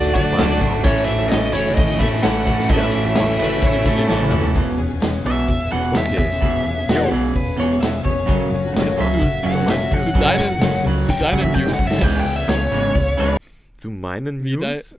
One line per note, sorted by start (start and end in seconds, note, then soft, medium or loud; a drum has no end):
0.00 0.11 D2 loud
0.00 0.16 A3 medium
0.00 0.14 D4 medium
0.00 0.20 D4 medium
0.00 0.82 D4 medium
0.00 0.12 F#4 medium
0.00 0.20 F#4 medium
0.00 0.82 F#4 medium
0.00 0.20 A4 medium
0.00 0.81 A4 medium
0.00 0.13 D5 medium
0.00 0.21 D5 medium
0.00 0.82 D5 medium
0.05 0.16 A3 soft
0.05 0.17 F#4 medium
0.05 0.16 A4 medium
0.13 0.35 D3 medium
0.13 0.37 F#3 medium
0.13 0.38 A3 medium
0.13 0.38 D4 medium
0.13 0.40 F#4 medium
0.13 0.58 D5 medium
0.13 kick loud
0.13 ride medium
0.18 0.37 A3 medium
0.18 0.38 F#4 medium
0.18 0.38 A4 medium
0.37 0.58 D2 medium
0.37 0.83 D3 medium
0.37 0.62 D3 medium
0.37 0.59 F#3 medium
0.37 0.61 A3 medium
0.37 0.63 A3 loud
0.37 0.66 D4 medium
0.37 0.61 D4 loud
0.37 0.67 F#4 medium
0.37 0.61 F#4 medium
0.37 0.59 F#4 loud
0.37 0.67 A4 medium
0.37 0.62 A4 medium
0.37 0.67 D5 medium
0.37 snare loud
0.37 ride loud
0.51 snare soft
0.60 0.81 G#1 medium
0.60 0.73 F#3 medium
0.60 0.73 A3 medium
0.60 0.84 A3 medium
0.60 0.84 D4 medium
0.60 0.83 F#4 medium
0.60 0.71 F#4 medium
0.60 0.71 A4 medium
0.60 kick medium
0.60 ride medium
0.72 0.83 A3 soft
0.72 0.84 F#4 soft
0.72 0.84 A4 medium
0.82 1.04 A1 loud
0.82 2.22 A2 medium
0.82 1.19 A2 medium
0.82 2.23 E3 medium
0.82 1.19 E3 medium
0.82 1.19 A3 medium
0.82 1.56 A3 loud
0.82 1.12 C#4 medium
0.82 4.52 C#4 medium
0.82 1.19 C#4 medium
0.82 1.55 C#4 loud
0.82 1.13 E4 medium
0.82 4.52 E4 medium
0.82 1.18 E4 loud
0.82 4.51 A4 medium
0.82 1.13 A4 medium
0.82 1.18 A4 medium
0.82 4.51 C#5 medium
0.82 1.05 C#5 medium
0.82 1.13 C#5 medium
0.82 kick loud
0.82 ride loud
0.87 1.52 E4 loud
1.05 1.27 A1 medium
1.05 1.28 E5 loud
1.05 ride medium
1.19 1.29 A3 soft
1.19 1.30 C#4 medium
1.19 1.29 E4 medium
1.19 1.31 A4 soft
1.29 1.50 A1 loud
1.29 1.88 A2 medium
1.29 2.22 E3 medium
1.29 1.88 A3 medium
1.29 1.59 C#4 medium
1.29 1.89 C#4 medium
1.29 1.59 E4 medium
1.29 1.89 E4 medium
1.29 1.60 A4 medium
1.29 1.87 A4 medium
1.29 1.60 C#5 medium
1.29 1.52 D#5 medium
1.29 snare loud
1.29 ride loud
1.53 1.73 F#1 medium
1.53 2.01 A3 medium
1.53 2.00 C#4 medium
1.53 1.98 E4 medium
1.53 1.74 C#5 medium
1.53 ride medium
1.75 1.97 A1 loud
1.75 2.06 C#4 medium
1.75 2.06 E4 medium
1.75 2.07 A4 medium
1.75 2.07 C#5 medium
1.75 2.00 D#5 loud
1.75 kick loud
1.75 ride loud
1.89 1.99 A3 soft
1.89 2.00 C#4 medium
1.89 2.00 E4 medium
1.89 2.00 A4 medium
1.99 2.20 A2 medium
1.99 2.12 A3 medium
1.99 2.24 A3 medium
1.99 2.25 C#4 medium
1.99 2.13 C#4 medium
1.99 2.25 E4 medium
1.99 2.13 E4 medium
1.99 2.07 E5 medium
1.99 kick medium
1.99 ride medium
2.03 2.11 A4 medium
2.12 2.22 A3 soft
2.12 2.23 C#4 medium
2.12 2.23 E4 soft
2.12 2.23 A4 medium
2.21 2.44 A1 loud
2.21 2.46 A2 medium
2.21 2.68 A2 medium
2.21 2.47 E3 medium
2.21 2.70 E3 loud
2.21 2.46 A3 medium
2.21 2.48 A3 loud
2.21 2.51 C#4 medium
2.21 2.46 C#4 medium
2.21 2.52 E4 medium
2.21 2.47 E4 medium
2.21 2.52 A4 medium
2.21 2.47 A4 medium
2.21 2.52 C#5 medium
2.21 2.71 F#5 loud
2.21 snare loud
2.21 ride loud
2.25 2.47 C#4 loud
2.25 2.45 E4 loud
2.45 2.66 A1 medium
2.45 2.59 A3 medium
2.45 2.69 A3 medium
2.45 2.59 C#4 medium
2.45 2.70 C#4 medium
2.45 2.71 E4 medium
2.45 2.59 E4 medium
2.45 2.57 A4 medium
2.45 kick medium
2.45 ride medium
2.58 2.68 A3 soft
2.58 2.69 C#4 soft
2.58 2.68 E4 medium
2.58 2.69 A4 medium
2.58 snare soft
2.68 2.89 A1 medium
2.68 3.04 A2 medium
2.68 3.63 A2 loud
2.68 3.04 E3 medium
2.68 3.63 E3 loud
2.68 3.04 A3 medium
2.68 3.41 A3 loud
2.68 2.98 C#4 medium
2.68 3.03 C#4 medium
2.68 3.39 C#4 loud
2.68 2.98 E4 medium
2.68 3.02 E4 medium
2.68 2.99 A4 medium
2.68 3.02 A4 loud
2.68 2.99 C#5 medium
2.68 4.05 E5 medium
2.68 kick loud
2.68 ride loud
2.72 3.38 E4 loud
2.92 3.13 A1 medium
2.92 ride medium
3.03 3.14 A3 soft
3.03 3.14 C#4 soft
3.03 3.15 E4 soft
3.03 3.15 A4 medium
3.14 3.36 A1 loud
3.14 3.74 A2 medium
3.14 3.74 E3 medium
3.14 3.74 A3 medium
3.14 3.74 C#4 medium
3.14 3.45 C#4 medium
3.14 3.45 E4 medium
3.14 3.74 E4 medium
3.14 3.72 A4 medium
3.14 3.46 A4 medium
3.14 3.46 C#5 medium
3.14 snare loud
3.14 ride loud
3.39 3.60 F#1 medium
3.39 3.88 A3 medium
3.39 3.86 C#4 medium
3.39 3.84 E4 medium
3.39 3.64 B4 medium
3.39 ride medium
3.62 3.82 A1 loud
3.62 3.91 C#4 medium
3.62 3.91 E4 medium
3.62 3.92 A4 medium
3.62 3.92 C#5 loud
3.62 kick loud
3.62 ride loud
3.66 3.87 C#5 medium
3.74 3.84 A3 medium
3.74 3.85 C#4 medium
3.74 3.86 E4 medium
3.74 3.86 A4 medium
3.85 4.06 A2 medium
3.85 3.98 A3 medium
3.85 4.09 A3 medium
3.85 3.97 C#4 medium
3.85 4.10 C#4 medium
3.85 4.10 E4 medium
3.85 3.96 E4 medium
3.85 4.32 A4 medium
3.85 3.96 A4 medium
3.85 kick medium
3.85 ride medium
3.97 4.07 A3 soft
3.97 4.08 C#4 medium
3.97 4.08 E4 medium
3.97 4.08 A4 medium
4.07 4.29 A1 loud
4.07 4.32 A2 loud
4.07 4.54 A2 medium
4.07 4.32 E3 medium
4.07 4.54 E3 medium
4.07 4.28 A3 medium
4.07 4.34 A3 loud
4.07 4.37 C#4 medium
4.07 4.30 C#4 medium
4.07 4.33 C#4 loud
4.07 4.38 E4 medium
4.07 4.31 E4 loud
4.07 4.38 A4 medium
4.07 4.32 A4 medium
4.07 4.38 C#5 loud
4.07 snare medium
4.11 4.31 E4 loud
4.20 high tom medium
4.29 4.53 D#2 medium
4.29 4.43 A3 medium
4.29 4.44 C#4 medium
4.29 4.54 E4 medium
4.29 4.42 E4 medium
4.29 4.41 A4 medium
4.29 mid tom loud
4.34 4.56 A3 medium
4.34 4.55 C#4 medium
4.43 4.54 A3 medium
4.43 4.55 C#4 medium
4.43 4.55 E4 medium
4.43 4.55 A4 medium
4.43 floor tom medium
4.55 4.74 E1 medium
4.55 4.77 E2 medium
4.55 4.78 B2 medium
4.55 4.75 E3 medium
4.55 4.79 E3 medium
4.55 4.76 B3 medium
4.55 4.76 C#4 medium
4.55 4.78 G#4 medium
4.55 kick loud
4.55 open hi-hat medium
4.76 4.97 E1 medium
4.76 5.00 E2 medium
4.76 5.00 B2 medium
4.76 4.89 E3 medium
4.76 4.90 B3 medium
4.76 4.88 C#4 medium
4.76 4.87 G#4 medium
4.89 5.01 B3 soft
4.89 5.00 C#4 medium
4.89 5.01 G#4 medium
5.00 5.20 E1 medium
5.00 5.23 E2 medium
5.00 5.24 B2 medium
5.00 5.21 E3 medium
5.00 5.22 B3 medium
5.00 5.23 C#4 medium
5.00 5.24 G#4 medium
5.00 snare loud
5.00 open hi-hat medium
5.22 5.43 B1 medium
5.22 5.48 E2 medium
5.22 5.36 E3 medium
5.22 5.35 B3 medium
5.22 5.34 C#4 medium
5.22 5.33 G#4 medium
5.27 5.48 B2 medium
5.27 5.48 E3 loud
5.27 5.71 E5 medium
5.34 5.70 B3 soft
5.34 5.71 C#4 soft
5.34 5.71 G#4 medium
5.48 5.67 E1 medium
5.48 5.70 E2 medium
5.48 5.70 B2 medium
5.48 kick medium
5.48 open hi-hat medium
5.71 5.91 E1 medium
5.71 5.93 E2 medium
5.71 5.94 B2 loud
5.71 5.83 E3 medium
5.71 5.94 E3 medium
5.71 5.82 B3 medium
5.71 5.81 C#4 medium
5.71 5.80 G#4 medium
5.71 5.95 F#5 medium
5.81 5.93 B3 soft
5.81 5.93 C#4 soft
5.81 5.93 G#4 medium
5.93 6.14 E1 medium
5.93 6.17 E2 medium
5.93 6.17 B2 medium
5.93 6.06 E3 medium
5.93 6.06 B3 medium
5.93 6.06 C#4 medium
5.93 6.05 G#4 medium
5.93 snare loud
5.93 open hi-hat medium
5.97 6.17 E5 medium
6.06 6.17 B3 soft
6.06 6.18 C#4 medium
6.06 6.18 G#4 medium
6.18 6.37 E1 medium
6.18 6.39 E2 medium
6.18 6.40 B2 medium
6.18 6.30 E3 medium
6.18 6.30 B3 medium
6.18 6.31 C#4 medium
6.18 6.31 G#4 medium
6.18 7.09 E5 medium
6.18 kick medium
6.31 6.42 B3 soft
6.31 6.43 C#4 soft
6.31 6.43 G#4 soft
6.31 snare soft
6.41 6.61 E1 loud
6.41 6.63 E2 medium
6.41 6.62 B2 medium
6.41 6.63 E3 medium
6.41 6.64 E3 loud
6.41 6.65 B3 medium
6.41 6.66 C#4 medium
6.41 6.67 G#4 medium
6.41 kick loud
6.41 open hi-hat medium
6.63 6.83 E1 medium
6.63 6.86 E2 medium
6.63 6.85 B2 medium
6.63 6.77 E3 medium
6.63 6.78 B3 medium
6.63 6.78 C#4 medium
6.68 6.76 G#4 medium
6.78 6.90 B3 soft
6.78 6.90 C#4 medium
6.78 6.89 G#4 medium
6.88 7.07 E1 medium
6.88 7.09 E2 medium
6.88 7.10 B2 medium
6.88 7.12 E3 medium
6.88 7.12 F#4 medium
6.88 snare loud
6.88 open hi-hat medium
6.92 7.12 B3 medium
6.92 7.13 C#4 medium
6.92 7.14 G#4 medium
7.02 snare soft
7.10 7.30 B1 medium
7.10 7.32 E2 medium
7.10 7.33 B2 medium
7.10 7.34 E3 loud
7.10 7.24 E3 medium
7.10 7.25 B3 medium
7.10 7.25 C#4 medium
7.10 7.35 G#4 medium
7.15 7.25 G#4 medium
7.26 7.59 B3 soft
7.26 7.60 C#4 medium
7.26 7.60 G#4 medium
7.34 7.54 E1 medium
7.34 7.56 E2 medium
7.34 7.56 B2 medium
7.34 7.58 B4 medium
7.34 kick medium
7.34 open hi-hat medium
7.57 7.76 E1 medium
7.57 7.79 E2 medium
7.57 7.79 B2 medium
7.57 7.80 E3 loud
7.57 7.71 E3 medium
7.57 7.82 C#5 medium
7.61 7.71 B3 medium
7.61 7.72 C#4 medium
7.61 7.71 G#4 medium
7.72 7.83 B3 medium
7.72 7.83 C#4 medium
7.72 7.83 G#4 medium
7.80 8.00 E1 medium
7.80 8.02 E2 medium
7.80 8.02 B2 medium
7.80 7.94 E3 medium
7.80 7.95 B3 medium
7.80 8.04 E5 medium
7.80 snare loud
7.80 open hi-hat medium
7.85 7.95 C#4 medium
7.85 7.93 G#4 loud
7.94 8.07 B3 medium
7.94 8.06 C#4 medium
7.94 8.06 G#4 medium
8.04 8.24 E1 medium
8.04 8.26 E2 medium
8.04 8.26 B2 medium
8.04 8.18 E3 medium
8.04 8.84 C#5 medium
8.04 kick medium
8.08 8.18 B3 medium
8.08 8.19 C#4 medium
8.08 8.18 G#4 medium
8.19 8.31 B3 soft
8.19 8.30 C#4 soft
8.19 8.30 G#4 medium
8.26 8.47 F#1 medium
8.26 8.49 F#2 medium
8.26 8.49 C#3 loud
8.26 8.50 F#3 loud
8.26 kick loud
8.26 open hi-hat medium
8.30 8.53 F#2 medium
8.30 8.53 C#3 medium
8.30 8.52 F#3 medium
8.30 8.52 A3 medium
8.30 8.53 C#4 loud
8.30 8.54 F#4 loud
8.50 8.70 F#1 medium
8.50 8.72 F#2 medium
8.50 8.72 C#3 medium
8.50 8.64 F#3 medium
8.50 8.64 A3 medium
8.50 8.65 C#4 medium
8.55 8.64 F#4 medium
8.65 8.77 F#3 soft
8.65 8.77 A3 medium
8.65 8.76 C#4 medium
8.65 8.76 F#4 medium
8.73 8.93 F#1 medium
8.73 8.95 F#2 medium
8.73 8.96 C#3 medium
8.73 snare loud
8.73 open hi-hat medium
8.77 9.00 F#2 medium
8.77 9.00 C#3 medium
8.77 8.99 F#3 medium
8.77 8.99 A3 medium
8.77 9.00 C#4 loud
8.77 9.01 F#4 loud
8.97 9.17 C#2 medium
8.97 9.20 F#2 medium
8.97 9.20 C#3 medium
8.97 9.21 F#3 medium
8.97 9.11 F#3 medium
8.97 9.11 A3 medium
8.97 9.45 E5 medium
9.01 9.11 C#4 medium
9.01 9.10 F#4 medium
9.11 9.44 F#3 soft
9.11 9.46 A3 soft
9.11 9.46 C#4 medium
9.11 9.46 F#4 medium
9.21 9.40 F#1 loud
9.21 9.42 F#2 medium
9.21 9.42 C#3 medium
9.21 kick medium
9.21 open hi-hat medium
9.43 9.63 F#1 medium
9.43 9.65 F#2 medium
9.43 9.66 C#3 medium
9.43 9.67 F#3 loud
9.43 9.57 F#3 medium
9.43 9.68 F#5 medium
9.48 9.58 A3 medium
9.48 9.58 C#4 medium
9.48 9.58 F#4 medium
9.59 9.67 F#3 soft
9.59 9.68 A3 soft
9.59 9.68 C#4 medium
9.59 9.68 F#4 medium
9.67 9.86 F#1 medium
9.67 9.89 F#2 medium
9.67 9.80 F#2 medium
9.67 9.89 C#3 medium
9.67 9.80 C#3 medium
9.67 9.80 F#3 medium
9.67 9.80 A3 medium
9.67 9.81 C#4 medium
9.67 9.81 F#4 medium
9.67 9.92 E5 medium
9.67 snare loud
9.67 open hi-hat medium
9.82 9.93 F#3 soft
9.82 9.93 A3 soft
9.82 9.93 C#4 medium
9.82 9.93 F#4 medium
9.91 10.10 F#1 medium
9.91 10.12 F#2 medium
9.91 10.13 C#3 medium
9.91 10.15 F#3 medium
9.91 10.84 F#5 medium
9.91 kick medium
9.95 10.16 A3 medium
9.95 10.16 C#4 medium
9.95 10.17 F#4 medium
10.14 10.34 F#1 medium
10.14 10.37 F#2 medium
10.14 10.39 F#2 medium
10.14 10.37 C#3 medium
10.14 10.39 C#3 medium
10.14 10.37 F#3 medium
10.14 10.38 F#3 medium
10.14 10.39 A3 medium
10.14 10.39 C#4 medium
10.14 10.40 F#4 medium
10.14 kick loud
10.14 open hi-hat medium
10.38 10.57 F#1 medium
10.38 10.59 F#2 medium
10.38 10.59 C#3 medium
10.38 10.50 F#3 medium
10.38 10.50 A3 medium
10.38 10.50 C#4 medium
10.42 10.49 F#4 medium
10.50 10.61 F#3 soft
10.50 10.60 A3 medium
10.50 10.61 C#4 medium
10.50 10.62 F#4 medium
10.60 10.80 F#1 medium
10.60 10.84 F#2 medium
10.60 10.83 F#2 medium
10.60 10.85 C#3 medium
10.60 10.83 C#3 medium
10.60 10.83 F#3 medium
10.60 10.84 A3 medium
10.60 10.85 C#4 loud
10.60 10.86 F#4 medium
10.60 snare loud
10.60 open hi-hat medium
10.73 snare soft
10.84 11.03 C#2 medium
10.84 11.08 F#2 medium
10.84 11.08 C#3 loud
10.84 10.96 F#3 medium
10.84 11.08 F#3 medium
10.84 10.97 A3 medium
10.84 10.96 C#4 medium
10.84 10.95 F#4 medium
10.96 11.30 F#3 soft
10.96 11.30 A3 soft
10.96 11.31 C#4 soft
10.96 11.31 F#4 soft
11.09 11.27 F#1 medium
11.09 11.30 F#2 medium
11.09 11.30 C#3 medium
11.09 11.24 G5 loud
11.09 kick medium
11.21 11.39 F#5 medium
11.21 kick medium
11.31 11.51 F#1 medium
11.31 11.54 F#2 medium
11.31 11.54 C#3 medium
11.31 11.43 F#3 medium
11.31 11.54 F#3 medium
11.31 11.41 A3 medium
11.31 11.42 C#4 medium
11.31 11.40 F#4 medium
11.31 kick medium
11.42 11.53 F#3 soft
11.42 11.53 A3 soft
11.42 11.54 C#4 soft
11.42 11.54 F#4 medium
11.42 11.54 E5 medium
11.42 kick medium
11.54 11.74 F#1 medium
11.54 11.66 F#2 medium
11.54 11.76 F#2 medium
11.54 11.66 C#3 medium
11.54 11.77 C#3 medium
11.54 11.66 F#3 medium
11.54 11.66 A3 medium
11.54 11.67 C#4 medium
11.54 11.65 F#4 medium
11.54 11.70 G5 loud
11.54 kick medium
11.66 11.78 F#3 soft
11.66 11.78 A3 soft
11.66 11.79 C#4 medium
11.66 11.78 F#4 medium
11.66 snare medium
11.74 11.87 F#5 medium
11.79 11.97 F#1 medium
11.79 12.00 F#2 medium
11.79 12.00 C#3 medium
11.79 11.91 F#3 medium
11.79 11.91 A3 medium
11.79 11.90 C#4 medium
11.79 11.89 F#4 medium
11.79 kick loud
11.87 12.02 F#4 soft
11.87 12.04 E5 medium
11.91 12.03 F#3 soft
11.91 12.03 A3 soft
11.91 12.02 C#4 soft
11.91 snare medium
11.99 12.21 C#2 medium
11.99 12.24 C#3 medium
11.99 12.26 C#3 medium
11.99 12.25 E3 medium
11.99 13.37 C#4 medium
11.99 13.37 E4 medium
11.99 13.37 G#4 medium
11.99 13.37 B4 medium
11.99 kick loud
11.99 open hi-hat medium
11.99 crash medium
12.04 12.25 G#3 loud
12.04 12.26 B3 medium
12.04 12.26 C#4 medium
12.04 12.26 G#4 medium
12.04 12.18 G5 medium
12.20 12.42 C#2 medium
12.20 12.36 G5 medium
12.25 12.46 C#3 medium
12.25 12.46 E3 medium
12.25 12.38 E3 medium
12.25 12.38 B3 medium
12.25 12.39 C#4 medium
12.29 12.39 G#4 medium
12.36 12.50 E5 medium
12.41 12.52 B3 soft
12.41 12.51 C#4 medium
12.41 12.50 G#4 medium
12.47 12.66 C#2 medium
12.47 12.69 C#3 medium
12.47 12.73 C#3 medium
12.47 12.69 E3 medium
12.47 13.37 C#5 loud
12.47 snare loud
12.47 open hi-hat medium
12.53 12.73 E3 medium
12.53 12.74 B3 medium
12.53 12.74 C#4 medium
12.53 12.74 G#4 medium
12.71 12.90 G#1 medium
12.71 12.93 C#3 loud
12.71 12.94 E3 loud
12.71 12.85 E3 medium
12.71 12.95 G#3 medium
12.76 12.85 B3 medium
12.76 12.86 C#4 medium
12.76 12.85 G#4 medium
12.87 13.20 B3 soft
12.87 13.20 C#4 medium
12.87 13.20 G#4 medium
12.94 13.14 C#2 medium
12.94 13.16 C#3 medium
12.94 13.16 E3 medium
12.94 kick medium
12.94 open hi-hat medium
13.17 13.37 C#2 medium
13.17 13.37 C#3 medium
13.17 13.37 E3 medium
13.17 13.31 E3 medium
13.17 13.37 G#3 loud
13.17 13.37 D4 medium
13.17 13.37 B4 medium
13.22 13.32 B3 medium
13.22 13.31 C#4 medium
13.22 13.31 G#4 medium
13.32 13.37 C#4 medium
13.32 13.37 G#4 medium